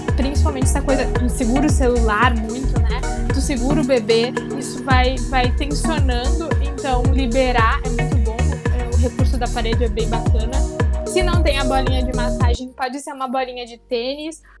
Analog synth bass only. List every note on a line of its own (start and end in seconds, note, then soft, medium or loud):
0.08 0.27 D#1 medium
0.35 0.44 D#2 medium
0.62 0.95 D#1 loud
1.02 1.35 D#1 loud
1.42 1.61 D#1 medium
1.69 1.87 F#1 medium
1.96 2.05 A#1 medium
2.63 2.72 F#1 medium
2.76 3.10 D#1 loud
3.17 3.50 D#1 loud
3.57 3.75 D#1 medium
4.90 5.24 D#1 loud
5.31 5.64 D#1 loud
5.71 5.89 D#1 loud
5.97 6.16 F#1 medium
6.24 6.34 A#1 medium
6.92 7.00 F#1 medium
7.05 7.38 D#1 loud
7.45 7.78 D#1 loud
7.85 8.03 D#1 medium
8.38 8.48 D#2 loud
8.65 8.84 D#1 medium
8.92 9.01 D#2 medium
9.19 9.52 D#1 loud
9.59 9.93 D#1 loud
9.99 10.18 D#1 loud
10.26 10.45 F#1 medium
10.53 10.62 A#1 medium
11.20 11.29 F#1 medium
11.33 11.67 D#1 loud
11.74 12.07 D#1 loud
12.14 12.32 D#1 medium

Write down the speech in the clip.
Principalmente essa coisa, a gente segura o celular muito, né? Tu segura o bebê, isso vai, vai tensionando, então liberar é muito bom. É, o recurso da parede é bem bacana. Se não tem a bolinha de massagem, pode ser uma bolinha de tênis,